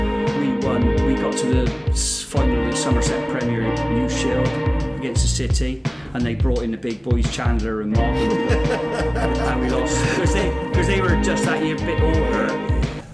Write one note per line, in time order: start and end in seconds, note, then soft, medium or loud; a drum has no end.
0.00 0.57 G#3 loud
0.00 0.57 C4 medium
0.00 0.58 D#4 medium
0.00 0.58 A#4 loud
0.27 snare loud
0.27 snare medium
0.27 closed hi-hat loud
0.48 muted upright bass stroke soft
0.62 0.91 G#1 loud
0.62 1.92 G#3 loud
0.62 1.93 C4 loud
0.62 1.93 D#4 loud
0.62 1.93 A#4 loud
0.62 closed hi-hat medium
0.82 kick medium
0.97 kick medium
0.97 closed hi-hat medium
1.17 closed hi-hat soft
1.32 closed hi-hat medium
1.53 1.65 C2 medium
1.53 kick medium
1.66 snare loud
1.66 snare medium
1.66 closed hi-hat loud
1.87 kick medium
2.01 closed hi-hat medium
2.35 2.65 C2 loud
2.35 3.50 D#3 loud
2.35 3.50 C4 medium
2.35 3.50 D4 medium
2.35 3.51 A#4 loud
2.35 kick loud
2.35 closed hi-hat loud
2.72 closed hi-hat medium
2.91 kick medium
3.06 snare loud
3.06 snare medium
3.06 closed hi-hat medium
3.27 muted upright bass stroke soft
3.41 4.27 A#1 medium
3.41 closed hi-hat medium
3.59 4.06 D#3 loud
3.59 4.07 C4 medium
3.59 4.07 D4 medium
3.59 4.07 A#4 loud
3.77 closed hi-hat medium
4.10 5.08 D#3 loud
4.10 5.09 C4 medium
4.10 5.09 D4 medium
4.10 5.09 A#4 loud
4.10 closed hi-hat medium
4.31 4.43 A#1 medium
4.45 snare loud
4.45 snare medium
4.45 closed hi-hat loud
4.66 kick loud
4.80 4.97 C2 medium
4.80 closed hi-hat medium
5.16 5.44 A#1 loud
5.16 kick loud
5.16 closed hi-hat medium
5.50 kick loud
5.50 closed hi-hat medium
5.85 snare loud
5.85 snare medium
5.85 closed hi-hat medium
6.06 muted upright bass stroke soft
6.20 6.49 G#1 loud
6.20 closed hi-hat medium
6.40 kick loud
6.56 closed hi-hat medium
6.90 closed hi-hat medium
7.11 7.23 C2 medium
7.11 kick loud
7.24 snare loud
7.24 snare medium
7.24 closed hi-hat loud
7.45 kick medium
7.59 closed hi-hat medium
7.94 8.24 C2 loud
7.94 9.08 D#3 loud
7.94 9.08 C4 medium
7.94 9.09 D4 medium
7.94 9.09 A#4 loud
7.94 kick loud
7.94 closed hi-hat medium
8.30 closed hi-hat medium
8.49 kick medium
8.64 snare loud
8.64 snare medium
8.64 closed hi-hat medium
8.85 muted upright bass stroke soft
8.99 9.85 A#1 medium
8.99 closed hi-hat medium
9.17 9.64 D#3 loud
9.17 9.65 C4 medium
9.17 9.65 D4 medium
9.17 9.66 A#4 loud
9.35 closed hi-hat medium
9.68 10.66 D#3 loud
9.68 10.67 C4 medium
9.68 10.67 D4 medium
9.68 10.67 A#4 loud
9.68 closed hi-hat medium
9.90 10.02 A#1 medium
10.04 snare loud
10.04 snare medium
10.04 closed hi-hat loud
10.24 kick medium
10.38 10.56 C2 medium
10.38 closed hi-hat medium
10.70 11.03 A#1 loud
10.70 11.05 G#3 medium
10.70 11.05 C4 medium
10.70 11.05 D#4 medium
10.70 11.06 A#4 loud
10.70 kick loud
10.70 closed hi-hat loud
11.07 11.73 G#3 loud
11.07 11.74 C4 medium
11.07 11.74 D#4 medium
11.07 11.74 A#4 loud
11.07 kick medium
11.07 closed hi-hat medium
11.43 snare loud
11.43 snare medium
11.43 closed hi-hat medium
11.64 muted upright bass stroke soft
11.78 12.07 G#1 loud
11.78 13.01 G#3 loud
11.78 13.01 C4 medium
11.78 13.01 D#4 medium
11.78 13.01 A#4 loud
11.78 closed hi-hat medium
11.98 kick medium
12.14 kick medium
12.14 closed hi-hat loud
12.33 closed hi-hat soft
12.49 closed hi-hat medium
12.69 12.81 C2 medium
12.69 kick medium
12.83 snare loud
12.83 snare medium
12.83 closed hi-hat loud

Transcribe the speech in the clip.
We won. We got to the final of the Somerset Premier Youth Shield against the City, and they brought in the big boys Chandler and Mogg, and we, lo- and we lost because they because they were just that year bit older, Yeah, yeah, yeah.